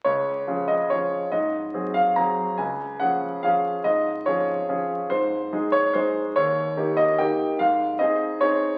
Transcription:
\new Staff \with { instrumentName = "Grand piano" } { \time 3/4 \key des \major \tempo 4 = 144 << { des''4. ees''8 des''4 | ees''4. f''8 bes''4 | aes''4 ges''4 f''4 | ees''4 des''4. r8 |
c''4. des''8 c''4 | des''4. ees''8 g''4 | f''4 ees''4 des''4 | } \\ { des,4 <f des' aes'>4 <f des' aes'>4 | aes,4 <ges c' aes'>4 <ges c' aes'>4 | des,4 <f des' aes'>4 <f des' aes'>4 | aes,4 <f des' aes'>4 <f des' aes'>4 |
aes,4 <aes ees' aes'>4 <aes ees' aes'>4 | ees,4 <bes ees' g'>4 <bes ees' g'>4 | aes,4 <c' ees' aes'>4 <c' ees' aes'>4 | } >> }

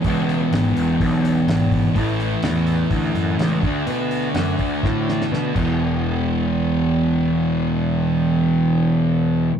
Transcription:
<<
  \new Staff \with { instrumentName = "Distorted electric guitar" } { \clef bass \time 4/4 \key d \lydian \tempo 4 = 125 <e, b, e>1 | <a, e a>2.~ <a, e a>8 <d a d'>8~ | <d a d'>2.~ <d a d'>8 <e, b, e>8~ | <e, b, e>1~ |
<e, b, e>1 | }
  \new Staff \with { instrumentName = "Picked electric bass" } { \clef bass \time 4/4 \key d \lydian cis,4 gis,,8 e,,8 b,,4 gis,,4 | a,,4 e,4 d,8 fis,8 cis,8 d,8 | b,4 fis,8 d,8 a,4 b,8 e,,8~ | e,,1~ |
e,,1 | }
  \new DrumStaff \with { instrumentName = "Drums" } \drummode { \time 4/4 <hho bd>8 hho8 <hho sn>8 hho8 <hho bd>8 hho8 <hho sn>8 <hho bd>8 | <hho bd>8 hho8 <hho sn>8 hho8 <hho bd>8 hho8 <hho sn>8 <hho bd>8 | hho8 hho8 <hho sn>8 <hho bd>8 <bd sn>8 sn16 sn16 sn8 <cymc bd>8 | r4 r4 r4 r4 |
r4 r4 r4 r4 | }
>>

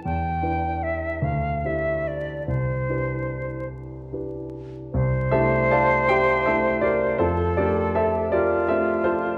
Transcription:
<<
  \new Staff \with { instrumentName = "Flute" } { \time 6/8 \key c \major \tempo 4. = 51 g''4 e''8 f''8 e''8 d''8 | c''4. r4. | c''2. | a'4. f'4. | }
  \new Staff \with { instrumentName = "Grand piano" } { \time 6/8 \key c \major << { r2. | r2. | r8 <a' c'' e''>8 <a' d'' f'' a''>8 <g' c'' e'' g''>8 <a' c'' e''>8 <g' bes' d''>8 | <f' a' c''>8 <g' bes' d''>8 <a' c'' e''>8 <g' bes' d''>8 <a' c'' e''>8 <f' a' c''>8 | } \\ { e,8 <d' e' b'>4 d,8 <d' e' g' c''>4 | c,8 <d' e' g' b'>4. <d' e' g' b'>4 | c,8 <a d' e' g'>4. <a d' e' g'>4 | f,8 <a c' d'>4. <a c' d' g'>4 | } >> }
>>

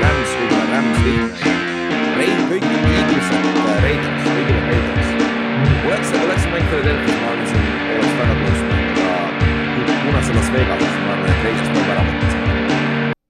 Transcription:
<<
  \new Staff \with { instrumentName = "Overdriven electric guitar" } { \time 4/4 \key g \minor \tempo 4 = 128 <c g c'>4 <ees bes ees'>4 <bes f' bes'>8 r8 <f c' f'>4 | <ees bes ees'>8 <f c' f'>8 <c g>8 <ees bes ees'>8 <ees bes ees'>8 <fis cis' fis'>4. | <g, d g bes d'>8 <g bes d'>8 <g, d g bes d'>8 <g bes d'>4 <g bes d'>8 <d g bes d'>4 | <g, d g bes d'>8 <g bes d'>8 <g, d g bes d'>8 <g bes d'>4 <g bes d'>8 <d g bes d'>4 |
<g, d g bes d'>8 <g bes d'>8 <g, d g bes d'>8 <g bes d'>4 <g bes d'>8 <d g bes d'>4 | <g, d g bes d'>8 <g bes d'>8 <g, d g bes d'>8 <g bes d'>4 <g bes d'>8 <d g bes d'>4 | <g, d g bes d'>8 <g bes d'>8 <g, d g bes d'>8 <g bes d'>4 <g bes d'>8 <d g bes d'>4 | }
  \new DrumStaff \with { instrumentName = "Drums" } \drummode { \time 4/4 <cymc bd>8 cymc8 <cymc sn>8 cymc8 <cymc bd>8 cymc8 <cymc sn>8 cymc8 | sn16 sn8 sn16 sn8 sn16 sn16 bd16 sn16 sn8 sn16 sn16 sn16 sn16 | <hho bd>4 <hho sn>8 bd8 <hho bd>8 bd8 <hho sn>4 | <hho bd>8 sn8 <hho sn>8 bd8 <hho bd>8 bd8 <hho sn>4 |
<hho bd>4 <hho sn>8 bd8 <hho bd>8 bd8 <hho sn>4 | <hho bd>4 <hho sn>8 bd8 <hho bd>8 bd8 <hho sn>4 | <hho bd>8 sn8 <hho sn>8 bd8 <hho bd>8 bd8 <hho sn>4 | }
>>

